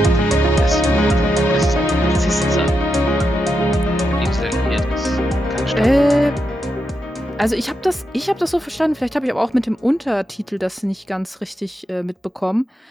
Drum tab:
HH |x-x-x-x-x-x-x-x-|x-x-x-x-x-x-x-x-|x-x-x-x-x-x-x-x-|x-x-x-x-x-x-x-x-|
BD |o---o---o---o---|o---o---o---o---|o---o---o---o---|o---o---o---o---|

HH |x-x-x-x-x-x-x-x-|x-x-x-xxx-x-xxx-|
BD |o---o---o---o---|o---o---o---o---|